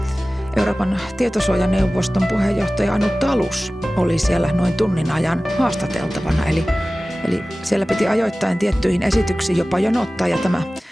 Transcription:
Already playing: C2 G2 G3 E4 G4 A4
0.17 E4, closed hi-hat
0.38 G4
0.58 G3 C5, cross-stick, closed hi-hat
0.79 G4
0.98 E4, closed hi-hat
1.20 G4
1.38 A1 E4 D5, closed hi-hat
1.60 G4
1.78 B1 B2, kick, closed hi-hat
2.00 F#4
2.19 D4 E5, closed hi-hat
2.41 F#4
2.60 D4 D5, closed hi-hat
2.82 F#4
3.01 F#3 D5, cross-stick, closed hi-hat
3.22 F#4
3.42 D4, closed hi-hat
3.62 F#4
3.82 A1 D4 C5, closed hi-hat
4.03 F#4
4.23 B1 F#2 D5, kick, closed hi-hat
4.44 F#4
4.64 D4, closed hi-hat
4.84 F#4
5.04 D4, cross-stick, closed hi-hat
5.25 F#4
5.45 F#3 D5, snare
5.66 F#4, snare
5.86 D4, snare
6.07 F#4, snare
6.27 D2 D4, snare
6.48 F#4, snare
6.67 E2 E3 G3 E4 E5, kick, crash
6.88 G3
7.08 B3, closed hi-hat
7.30 G3
7.49 E4 G4, closed hi-hat
7.70 B3
7.89 G3 B3 E4 E5, snare, closed hi-hat
8.10 G3
8.31 B3 B4, closed hi-hat
8.51 G3
8.72 D2 B3 E4, kick, closed hi-hat
8.92 B3
9.12 E2 E3 G3 E4 G4, kick, closed hi-hat
9.32 G3
9.52 C4, closed hi-hat
9.72 G3
9.93 E4, closed hi-hat
10.14 C4
10.34 G3 C4 E4 C5, snare, closed hi-hat
10.54 G3
10.75 C4 E4, closed hi-hat

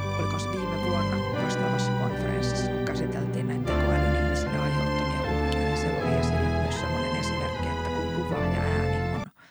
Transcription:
Already playing: G1 G2 G3 B3 D4 D5 B5 D6
0.02 B3 G4
0.22 G3 D4
0.41 B3 G4
0.57 G1 G2 G3 D4 C5 A5 C6
0.79 B3 G4
0.98 G3 D4
1.16 B2 B3 G4
1.21 G3
1.26 D4
1.30 B2 G3 B3 D4 G4 B4 D5 G5 B5
1.35 B1 D4 B4 B5
1.55 B3 G4
1.73 G3 D4
1.92 B3 G4
2.09 B1 B2 G3 D4 G4 D5 G5
2.31 B3 G4
2.49 G3 D4
2.70 B3 G4
2.88 B1 B2 G3 D4
3.07 B3 G4
3.25 G3 D4
3.46 D3 B3 G4
3.52 C4
3.57 F4
3.61 A2 F4 A4 D5 F5
3.66 D2 A3 C4 D4 F4 D5 F5
3.84 C4 D4
4.06 D4 F4
4.26 C4 D4
4.46 D2 D4 F4 C5 A5 C6
4.67 C4 D4
4.87 D4 F4
5.05 C4 D4
5.23 D2 D4 F4 A4 F5 A5
5.43 C4 D4
5.63 D4 F4
5.81 E3 C4 D4
5.87 B3
5.92 E4
5.99 E1 E2 E3 G#3 B3 E4 G#4 E5 G#5
6.20 B3 G#4
6.39 G#3 E4
6.58 B3 G#4
6.76 E1 E2 G#3 E4 C5 A5 C6
6.80 C5
6.96 B3 G#4
7.17 G#3 E4
7.36 B3 G#4
7.54 E1 E2 G#3 E4 B4 G#5 B5
7.59 B4
7.75 B3 G#4
7.95 G#3 E4
8.15 F3 B3 G#4
8.21 A3
8.25 D4
8.30 D4 A4 A5
8.34 F1 F2 F3 A3 D4 A4 D5 F5
8.55 A3 F4
8.76 F3 D4
8.99 A3 F4
9.16 F1 F2 D5 A5 D6
9.21 F3 D4

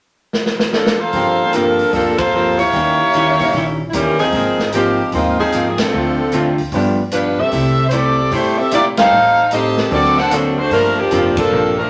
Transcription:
0.33 snare
0.46 snare
0.59 snare
0.73 F3 A#3 D4 A4, snare
0.86 snare
1.00 A#3 F4 A4 C5
1.13 G1 G2 F3 A#3 C4 D4 G4, kick, open hi-hat
1.17 C4
1.53 G2 F3 A#3 C4 D4 A4 A#4, closed hi-hat
1.79 open hi-hat
1.93 D2 G2 F3 A#3 D4 A4, kick, open hi-hat
1.97 C4
2.18 A#3 F4 A4 C5, kick, ride
2.34 G2 F3 A#3 C4
2.58 A#3 E4 G4 C#5, open hi-hat
2.73 D#2 D#3 E3 G3 A#3 C#4 D#4 G4, kick, open hi-hat
2.77 E4
3.13 D#3 G3 C#4 E4, closed hi-hat
3.39 A#2 E3 A#3 C#4 D#4 A#4, open hi-hat
3.53 A#1 D#3 G3 C#4, kick, open hi-hat
3.57 E4
3.90 D#2 D#3 E4, closed hi-hat
3.94 E3 G3 A#3 C#4 E4 G4
4.19 F3 C4 D#4 G#4, open hi-hat
4.32 G#1 G#2 F3 A#3 C4, kick, open hi-hat
4.59 snare
4.72 G#2 F3 A#3 C4 D#4 G4, closed hi-hat
5.12 D#2 G#2 F3 G#3 A#3 C4 D#4 F4, kick, open hi-hat
5.39 F3 C4 D#4 G#4
5.52 G#2 F3 A#3 C4, closed hi-hat
5.69 G#4
5.78 F3 C4 D4 A4, muted upright bass stroke, snare, ride
5.92 D2 D3 A3 C4 F4
6.32 D3 A3 C4 F4, closed hi-hat
6.58 D2, open hi-hat
6.72 G1 G2 F3 G3 A3 B3 D4 F4, kick, open hi-hat
6.76 D4
7.11 G2 F3 G3 B3 D4 F4 B4, closed hi-hat
7.39 G2 C4 G4 A4 E5
7.51 C2 C3 G3 A3 E4, kick, open hi-hat
7.88 C3 C5, closed hi-hat
7.92 G3 A3 C4 E4 G4 A4 D5
8.31 G1 C3 G3 A3 E4 G4 C5, kick, open hi-hat
8.58 C4 G4 A4 E5
8.71 C3 G3 A3 A#3 E4 G4 D5, closed hi-hat
8.97 G3 A3 C4 D#4 G4 A4 C5 F5, snare, ride
9.11 A1 A2 G3 C4 D#4
9.51 A2 G3 C4 D#4 G4 A4 D#5, closed hi-hat
9.77 snare
9.90 D2 D3 F#3 A#3 C4 D4 F#4 A4 D5, kick, open hi-hat
10.04 snare
10.18 D4 A4 C5 F#5, snare
10.31 D3 F#3 A#3 C4 D4 F#4 A4, closed hi-hat
10.59 A3 D4 F#4 C5
10.71 G1 G2 F3 A3 A#3 C4 D4 A#4, kick, open hi-hat
11.00 F3 A#3 D4 G4
11.11 F1 G2 F3 A#3 C4 D4 A4, closed hi-hat
11.37 F3 A#3 D4 A4, kick, ride
11.51 A#1 G2 F3 A#3 C4
11.78 F3 A3 D4 A#4

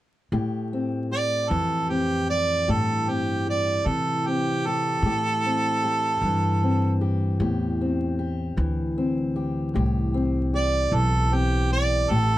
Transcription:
0.32 A2 G4
0.73 C4
1.11 G4 D5
1.49 F2 E3 A4
1.89 C4 G4
2.30 G4 D5
2.68 G2 A2 G4 A4
3.08 C4 G4
3.48 G4 D5
3.86 C3 E3 A4
4.27 C4 G4
4.66 G4 A4
5.02 A2 G4
5.45 C4
5.84 G4
6.22 G2 E3
6.63 C4
7.01 G4
7.40 E2 A2 G4
7.81 C4
8.19 G4
8.57 D2 E3
8.98 C4
9.36 G4
9.74 C2 A2 G4
10.14 C4
10.54 G4 D5
10.92 B1 E3 A4
11.32 C4 G4
11.71 G4 D5
12.10 A1 A2 G4 A4

